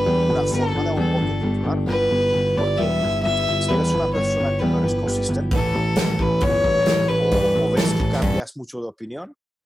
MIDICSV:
0, 0, Header, 1, 5, 480
1, 0, Start_track
1, 0, Tempo, 452830
1, 76, Time_signature, 4, 2, 24, 8
1, 8905, End_track
2, 0, Start_track
2, 0, Title_t, "Fiddle"
2, 0, Program_c, 0, 110
2, 0, Note_on_c, 0, 71, 92
2, 563, Note_off_c, 0, 71, 0
2, 572, Note_on_c, 0, 69, 77
2, 1012, Note_off_c, 0, 69, 0
2, 1052, Note_on_c, 0, 69, 74
2, 1724, Note_off_c, 0, 69, 0
2, 2001, Note_on_c, 0, 71, 104
2, 2728, Note_on_c, 0, 74, 88
2, 2743, Note_off_c, 0, 71, 0
2, 2944, Note_on_c, 0, 76, 102
2, 2960, Note_off_c, 0, 74, 0
2, 3418, Note_off_c, 0, 76, 0
2, 3425, Note_on_c, 0, 76, 107
2, 3913, Note_on_c, 0, 71, 96
2, 3929, Note_off_c, 0, 76, 0
2, 4378, Note_off_c, 0, 71, 0
2, 4384, Note_on_c, 0, 73, 82
2, 4871, Note_on_c, 0, 71, 70
2, 4887, Note_off_c, 0, 73, 0
2, 5597, Note_off_c, 0, 71, 0
2, 5876, Note_on_c, 0, 69, 97
2, 6591, Note_on_c, 0, 71, 88
2, 6607, Note_off_c, 0, 69, 0
2, 6810, Note_on_c, 0, 73, 108
2, 6826, Note_off_c, 0, 71, 0
2, 7510, Note_on_c, 0, 71, 92
2, 7526, Note_off_c, 0, 73, 0
2, 8237, Note_on_c, 0, 69, 77
2, 8253, Note_off_c, 0, 71, 0
2, 8698, Note_off_c, 0, 69, 0
2, 8704, Note_on_c, 0, 69, 76
2, 8905, Note_off_c, 0, 69, 0
2, 8905, End_track
3, 0, Start_track
3, 0, Title_t, "Steel-string acoustic guitar"
3, 0, Program_c, 1, 25
3, 55, Note_on_c, 1, 55, 69
3, 63, Note_on_c, 1, 57, 74
3, 71, Note_on_c, 1, 62, 80
3, 71, Note_on_c, 1, 67, 89
3, 285, Note_off_c, 1, 67, 0
3, 292, Note_off_c, 1, 62, 0
3, 298, Note_on_c, 1, 67, 51
3, 301, Note_off_c, 1, 57, 0
3, 305, Note_on_c, 1, 62, 47
3, 306, Note_off_c, 1, 55, 0
3, 314, Note_on_c, 1, 57, 41
3, 528, Note_on_c, 1, 55, 58
3, 530, Note_off_c, 1, 57, 0
3, 532, Note_off_c, 1, 62, 0
3, 543, Note_on_c, 1, 57, 58
3, 545, Note_on_c, 1, 62, 64
3, 548, Note_off_c, 1, 67, 0
3, 560, Note_on_c, 1, 67, 60
3, 770, Note_off_c, 1, 67, 0
3, 775, Note_off_c, 1, 62, 0
3, 783, Note_off_c, 1, 55, 0
3, 783, Note_on_c, 1, 67, 49
3, 787, Note_on_c, 1, 62, 50
3, 791, Note_off_c, 1, 57, 0
3, 807, Note_on_c, 1, 57, 39
3, 1014, Note_off_c, 1, 62, 0
3, 1015, Note_off_c, 1, 57, 0
3, 1015, Note_off_c, 1, 67, 0
3, 1017, Note_on_c, 1, 55, 65
3, 1027, Note_on_c, 1, 62, 81
3, 1027, Note_on_c, 1, 67, 77
3, 1028, Note_on_c, 1, 57, 74
3, 1232, Note_off_c, 1, 67, 0
3, 1245, Note_on_c, 1, 67, 54
3, 1246, Note_off_c, 1, 62, 0
3, 1253, Note_off_c, 1, 57, 0
3, 1259, Note_on_c, 1, 62, 49
3, 1266, Note_on_c, 1, 57, 40
3, 1268, Note_off_c, 1, 55, 0
3, 1483, Note_off_c, 1, 57, 0
3, 1483, Note_off_c, 1, 62, 0
3, 1487, Note_on_c, 1, 55, 54
3, 1495, Note_on_c, 1, 62, 63
3, 1496, Note_on_c, 1, 57, 63
3, 1497, Note_off_c, 1, 67, 0
3, 1509, Note_on_c, 1, 67, 70
3, 1717, Note_off_c, 1, 67, 0
3, 1721, Note_off_c, 1, 62, 0
3, 1729, Note_on_c, 1, 67, 59
3, 1732, Note_off_c, 1, 57, 0
3, 1734, Note_on_c, 1, 62, 51
3, 1743, Note_off_c, 1, 55, 0
3, 1745, Note_on_c, 1, 57, 48
3, 1969, Note_off_c, 1, 57, 0
3, 1973, Note_on_c, 1, 55, 72
3, 1973, Note_on_c, 1, 59, 76
3, 1977, Note_off_c, 1, 67, 0
3, 1979, Note_off_c, 1, 62, 0
3, 1983, Note_on_c, 1, 64, 87
3, 1990, Note_on_c, 1, 67, 81
3, 2209, Note_off_c, 1, 67, 0
3, 2222, Note_on_c, 1, 67, 59
3, 2224, Note_off_c, 1, 64, 0
3, 2227, Note_off_c, 1, 55, 0
3, 2227, Note_off_c, 1, 59, 0
3, 2237, Note_on_c, 1, 64, 50
3, 2244, Note_on_c, 1, 59, 40
3, 2451, Note_off_c, 1, 59, 0
3, 2457, Note_on_c, 1, 55, 52
3, 2459, Note_off_c, 1, 64, 0
3, 2463, Note_on_c, 1, 59, 59
3, 2464, Note_off_c, 1, 67, 0
3, 2472, Note_on_c, 1, 64, 59
3, 2477, Note_on_c, 1, 67, 61
3, 2682, Note_off_c, 1, 67, 0
3, 2694, Note_off_c, 1, 64, 0
3, 2695, Note_on_c, 1, 67, 51
3, 2704, Note_off_c, 1, 59, 0
3, 2707, Note_on_c, 1, 64, 48
3, 2709, Note_off_c, 1, 55, 0
3, 2716, Note_on_c, 1, 59, 45
3, 2930, Note_off_c, 1, 59, 0
3, 2936, Note_on_c, 1, 55, 77
3, 2937, Note_off_c, 1, 64, 0
3, 2943, Note_on_c, 1, 59, 71
3, 2948, Note_off_c, 1, 67, 0
3, 2950, Note_on_c, 1, 64, 74
3, 2959, Note_on_c, 1, 67, 78
3, 3174, Note_off_c, 1, 67, 0
3, 3178, Note_off_c, 1, 64, 0
3, 3186, Note_on_c, 1, 67, 53
3, 3189, Note_off_c, 1, 55, 0
3, 3190, Note_off_c, 1, 59, 0
3, 3191, Note_on_c, 1, 64, 43
3, 3202, Note_on_c, 1, 59, 39
3, 3407, Note_off_c, 1, 59, 0
3, 3411, Note_off_c, 1, 64, 0
3, 3412, Note_on_c, 1, 55, 57
3, 3417, Note_off_c, 1, 67, 0
3, 3420, Note_on_c, 1, 59, 58
3, 3423, Note_on_c, 1, 64, 59
3, 3430, Note_on_c, 1, 67, 61
3, 3654, Note_off_c, 1, 67, 0
3, 3667, Note_off_c, 1, 55, 0
3, 3667, Note_on_c, 1, 67, 50
3, 3671, Note_off_c, 1, 59, 0
3, 3673, Note_off_c, 1, 64, 0
3, 3686, Note_on_c, 1, 64, 43
3, 3690, Note_on_c, 1, 59, 41
3, 3909, Note_off_c, 1, 64, 0
3, 3914, Note_on_c, 1, 55, 75
3, 3915, Note_off_c, 1, 59, 0
3, 3915, Note_off_c, 1, 67, 0
3, 3921, Note_on_c, 1, 64, 88
3, 3928, Note_on_c, 1, 59, 75
3, 3930, Note_on_c, 1, 67, 81
3, 4140, Note_off_c, 1, 67, 0
3, 4150, Note_off_c, 1, 64, 0
3, 4152, Note_off_c, 1, 59, 0
3, 4153, Note_on_c, 1, 67, 51
3, 4158, Note_off_c, 1, 55, 0
3, 4163, Note_on_c, 1, 64, 47
3, 4165, Note_on_c, 1, 59, 41
3, 4388, Note_off_c, 1, 59, 0
3, 4393, Note_on_c, 1, 55, 51
3, 4395, Note_off_c, 1, 64, 0
3, 4397, Note_off_c, 1, 67, 0
3, 4401, Note_on_c, 1, 59, 59
3, 4408, Note_on_c, 1, 64, 58
3, 4419, Note_on_c, 1, 67, 61
3, 4629, Note_off_c, 1, 67, 0
3, 4638, Note_off_c, 1, 55, 0
3, 4640, Note_off_c, 1, 64, 0
3, 4642, Note_off_c, 1, 59, 0
3, 4642, Note_on_c, 1, 67, 52
3, 4653, Note_on_c, 1, 64, 46
3, 4657, Note_on_c, 1, 59, 42
3, 4873, Note_off_c, 1, 59, 0
3, 4878, Note_off_c, 1, 64, 0
3, 4880, Note_on_c, 1, 55, 75
3, 4882, Note_off_c, 1, 67, 0
3, 4886, Note_on_c, 1, 59, 74
3, 4891, Note_on_c, 1, 64, 73
3, 4895, Note_on_c, 1, 67, 71
3, 5108, Note_off_c, 1, 67, 0
3, 5111, Note_off_c, 1, 64, 0
3, 5120, Note_on_c, 1, 67, 49
3, 5121, Note_off_c, 1, 55, 0
3, 5124, Note_off_c, 1, 59, 0
3, 5124, Note_on_c, 1, 64, 43
3, 5139, Note_on_c, 1, 59, 41
3, 5355, Note_off_c, 1, 59, 0
3, 5360, Note_off_c, 1, 64, 0
3, 5361, Note_off_c, 1, 67, 0
3, 5361, Note_on_c, 1, 55, 57
3, 5368, Note_on_c, 1, 59, 64
3, 5373, Note_on_c, 1, 64, 55
3, 5380, Note_on_c, 1, 67, 61
3, 5589, Note_off_c, 1, 67, 0
3, 5596, Note_off_c, 1, 64, 0
3, 5601, Note_off_c, 1, 55, 0
3, 5601, Note_on_c, 1, 67, 52
3, 5602, Note_off_c, 1, 59, 0
3, 5608, Note_on_c, 1, 64, 52
3, 5615, Note_on_c, 1, 59, 50
3, 5834, Note_off_c, 1, 59, 0
3, 5842, Note_off_c, 1, 67, 0
3, 5845, Note_off_c, 1, 64, 0
3, 5847, Note_on_c, 1, 45, 66
3, 5847, Note_on_c, 1, 52, 79
3, 5847, Note_on_c, 1, 59, 87
3, 5855, Note_on_c, 1, 61, 82
3, 5858, Note_on_c, 1, 64, 88
3, 6068, Note_off_c, 1, 64, 0
3, 6078, Note_off_c, 1, 61, 0
3, 6081, Note_on_c, 1, 64, 46
3, 6084, Note_off_c, 1, 45, 0
3, 6085, Note_off_c, 1, 52, 0
3, 6085, Note_off_c, 1, 59, 0
3, 6091, Note_on_c, 1, 61, 45
3, 6103, Note_on_c, 1, 59, 36
3, 6312, Note_off_c, 1, 59, 0
3, 6318, Note_on_c, 1, 52, 49
3, 6321, Note_off_c, 1, 64, 0
3, 6325, Note_on_c, 1, 59, 63
3, 6327, Note_off_c, 1, 61, 0
3, 6338, Note_on_c, 1, 61, 57
3, 6344, Note_on_c, 1, 64, 59
3, 6547, Note_off_c, 1, 64, 0
3, 6559, Note_off_c, 1, 61, 0
3, 6560, Note_off_c, 1, 52, 0
3, 6560, Note_on_c, 1, 64, 51
3, 6563, Note_off_c, 1, 59, 0
3, 6572, Note_on_c, 1, 61, 44
3, 6586, Note_on_c, 1, 59, 42
3, 6780, Note_off_c, 1, 59, 0
3, 6784, Note_on_c, 1, 45, 69
3, 6785, Note_off_c, 1, 61, 0
3, 6789, Note_off_c, 1, 64, 0
3, 6790, Note_on_c, 1, 52, 77
3, 6793, Note_on_c, 1, 59, 65
3, 6797, Note_on_c, 1, 61, 78
3, 6802, Note_on_c, 1, 64, 79
3, 7019, Note_off_c, 1, 64, 0
3, 7024, Note_off_c, 1, 61, 0
3, 7031, Note_on_c, 1, 64, 52
3, 7032, Note_off_c, 1, 45, 0
3, 7032, Note_off_c, 1, 59, 0
3, 7035, Note_off_c, 1, 52, 0
3, 7037, Note_on_c, 1, 61, 46
3, 7044, Note_on_c, 1, 59, 42
3, 7274, Note_off_c, 1, 59, 0
3, 7276, Note_off_c, 1, 64, 0
3, 7277, Note_off_c, 1, 61, 0
3, 7277, Note_on_c, 1, 52, 55
3, 7286, Note_on_c, 1, 59, 58
3, 7289, Note_on_c, 1, 61, 59
3, 7292, Note_on_c, 1, 64, 63
3, 7497, Note_off_c, 1, 64, 0
3, 7510, Note_off_c, 1, 61, 0
3, 7510, Note_on_c, 1, 64, 53
3, 7519, Note_off_c, 1, 52, 0
3, 7523, Note_off_c, 1, 59, 0
3, 7523, Note_on_c, 1, 61, 50
3, 7535, Note_on_c, 1, 59, 42
3, 7750, Note_off_c, 1, 59, 0
3, 7754, Note_off_c, 1, 61, 0
3, 7754, Note_on_c, 1, 45, 77
3, 7755, Note_off_c, 1, 64, 0
3, 7760, Note_on_c, 1, 52, 80
3, 7763, Note_on_c, 1, 59, 84
3, 7767, Note_on_c, 1, 61, 79
3, 7769, Note_on_c, 1, 64, 84
3, 7979, Note_off_c, 1, 64, 0
3, 7991, Note_off_c, 1, 61, 0
3, 7991, Note_on_c, 1, 64, 50
3, 7997, Note_off_c, 1, 45, 0
3, 7998, Note_off_c, 1, 59, 0
3, 8000, Note_off_c, 1, 52, 0
3, 8004, Note_on_c, 1, 61, 42
3, 8011, Note_on_c, 1, 59, 36
3, 8209, Note_off_c, 1, 59, 0
3, 8215, Note_on_c, 1, 52, 57
3, 8222, Note_on_c, 1, 59, 62
3, 8223, Note_off_c, 1, 61, 0
3, 8227, Note_off_c, 1, 64, 0
3, 8236, Note_on_c, 1, 61, 64
3, 8240, Note_on_c, 1, 64, 61
3, 8443, Note_off_c, 1, 64, 0
3, 8456, Note_off_c, 1, 61, 0
3, 8456, Note_on_c, 1, 64, 50
3, 8463, Note_off_c, 1, 59, 0
3, 8467, Note_off_c, 1, 52, 0
3, 8469, Note_on_c, 1, 61, 42
3, 8476, Note_on_c, 1, 59, 43
3, 8699, Note_off_c, 1, 59, 0
3, 8702, Note_on_c, 1, 45, 68
3, 8706, Note_on_c, 1, 52, 76
3, 8707, Note_off_c, 1, 64, 0
3, 8708, Note_off_c, 1, 61, 0
3, 8711, Note_on_c, 1, 59, 78
3, 8719, Note_on_c, 1, 64, 90
3, 8721, Note_on_c, 1, 61, 80
3, 8905, Note_off_c, 1, 45, 0
3, 8905, Note_off_c, 1, 52, 0
3, 8905, Note_off_c, 1, 59, 0
3, 8905, Note_off_c, 1, 61, 0
3, 8905, Note_off_c, 1, 64, 0
3, 8905, End_track
4, 0, Start_track
4, 0, Title_t, "Picked electric bass"
4, 0, Program_c, 2, 34
4, 68, Note_on_c, 2, 40, 84
4, 293, Note_off_c, 2, 40, 0
4, 310, Note_on_c, 2, 31, 94
4, 534, Note_off_c, 2, 31, 0
4, 555, Note_on_c, 2, 31, 80
4, 778, Note_off_c, 2, 31, 0
4, 796, Note_on_c, 2, 31, 79
4, 1018, Note_off_c, 2, 31, 0
4, 1033, Note_on_c, 2, 40, 84
4, 1257, Note_off_c, 2, 40, 0
4, 1283, Note_on_c, 2, 31, 81
4, 1502, Note_off_c, 2, 31, 0
4, 1517, Note_on_c, 2, 31, 89
4, 1739, Note_off_c, 2, 31, 0
4, 1749, Note_on_c, 2, 31, 78
4, 1975, Note_off_c, 2, 31, 0
4, 1989, Note_on_c, 2, 31, 90
4, 2215, Note_off_c, 2, 31, 0
4, 2235, Note_on_c, 2, 31, 85
4, 2459, Note_off_c, 2, 31, 0
4, 2487, Note_on_c, 2, 31, 75
4, 2705, Note_off_c, 2, 31, 0
4, 2728, Note_on_c, 2, 31, 82
4, 2946, Note_off_c, 2, 31, 0
4, 2969, Note_on_c, 2, 28, 84
4, 3186, Note_off_c, 2, 28, 0
4, 3216, Note_on_c, 2, 31, 87
4, 3430, Note_off_c, 2, 31, 0
4, 3453, Note_on_c, 2, 31, 94
4, 3669, Note_off_c, 2, 31, 0
4, 3699, Note_on_c, 2, 31, 75
4, 3912, Note_off_c, 2, 31, 0
4, 3929, Note_on_c, 2, 40, 89
4, 4147, Note_off_c, 2, 40, 0
4, 4175, Note_on_c, 2, 31, 87
4, 4390, Note_off_c, 2, 31, 0
4, 4407, Note_on_c, 2, 31, 78
4, 4626, Note_off_c, 2, 31, 0
4, 4663, Note_on_c, 2, 31, 78
4, 4874, Note_off_c, 2, 31, 0
4, 4905, Note_on_c, 2, 40, 78
4, 5115, Note_off_c, 2, 40, 0
4, 5134, Note_on_c, 2, 31, 80
4, 5350, Note_off_c, 2, 31, 0
4, 5367, Note_on_c, 2, 31, 85
4, 5586, Note_off_c, 2, 31, 0
4, 5606, Note_on_c, 2, 31, 81
4, 5847, Note_off_c, 2, 31, 0
4, 5847, Note_on_c, 2, 33, 88
4, 6065, Note_off_c, 2, 33, 0
4, 6088, Note_on_c, 2, 33, 83
4, 6306, Note_off_c, 2, 33, 0
4, 6333, Note_on_c, 2, 33, 80
4, 6549, Note_off_c, 2, 33, 0
4, 6570, Note_on_c, 2, 33, 78
4, 6787, Note_off_c, 2, 33, 0
4, 6802, Note_on_c, 2, 31, 83
4, 7023, Note_off_c, 2, 31, 0
4, 7044, Note_on_c, 2, 33, 80
4, 7263, Note_off_c, 2, 33, 0
4, 7277, Note_on_c, 2, 33, 88
4, 7499, Note_off_c, 2, 33, 0
4, 7519, Note_on_c, 2, 33, 82
4, 7740, Note_off_c, 2, 33, 0
4, 7757, Note_on_c, 2, 43, 84
4, 7979, Note_off_c, 2, 43, 0
4, 8009, Note_on_c, 2, 33, 87
4, 8225, Note_off_c, 2, 33, 0
4, 8252, Note_on_c, 2, 33, 75
4, 8467, Note_off_c, 2, 33, 0
4, 8474, Note_on_c, 2, 33, 77
4, 8697, Note_off_c, 2, 33, 0
4, 8713, Note_on_c, 2, 43, 86
4, 8905, Note_off_c, 2, 43, 0
4, 8905, End_track
5, 0, Start_track
5, 0, Title_t, "Drums"
5, 5843, Note_on_c, 9, 46, 43
5, 5844, Note_on_c, 9, 36, 101
5, 5949, Note_off_c, 9, 46, 0
5, 5950, Note_off_c, 9, 36, 0
5, 6317, Note_on_c, 9, 46, 47
5, 6325, Note_on_c, 9, 38, 101
5, 6423, Note_off_c, 9, 46, 0
5, 6431, Note_off_c, 9, 38, 0
5, 6562, Note_on_c, 9, 36, 79
5, 6668, Note_off_c, 9, 36, 0
5, 6792, Note_on_c, 9, 46, 45
5, 6801, Note_on_c, 9, 36, 103
5, 6898, Note_off_c, 9, 46, 0
5, 6907, Note_off_c, 9, 36, 0
5, 7041, Note_on_c, 9, 36, 76
5, 7147, Note_off_c, 9, 36, 0
5, 7271, Note_on_c, 9, 46, 49
5, 7279, Note_on_c, 9, 38, 102
5, 7377, Note_off_c, 9, 46, 0
5, 7385, Note_off_c, 9, 38, 0
5, 7755, Note_on_c, 9, 46, 50
5, 7759, Note_on_c, 9, 36, 89
5, 7861, Note_off_c, 9, 46, 0
5, 7865, Note_off_c, 9, 36, 0
5, 8237, Note_on_c, 9, 46, 49
5, 8245, Note_on_c, 9, 38, 102
5, 8343, Note_off_c, 9, 46, 0
5, 8351, Note_off_c, 9, 38, 0
5, 8478, Note_on_c, 9, 36, 84
5, 8584, Note_off_c, 9, 36, 0
5, 8609, Note_on_c, 9, 38, 33
5, 8712, Note_on_c, 9, 46, 46
5, 8715, Note_off_c, 9, 38, 0
5, 8716, Note_on_c, 9, 36, 94
5, 8818, Note_off_c, 9, 46, 0
5, 8822, Note_off_c, 9, 36, 0
5, 8905, End_track
0, 0, End_of_file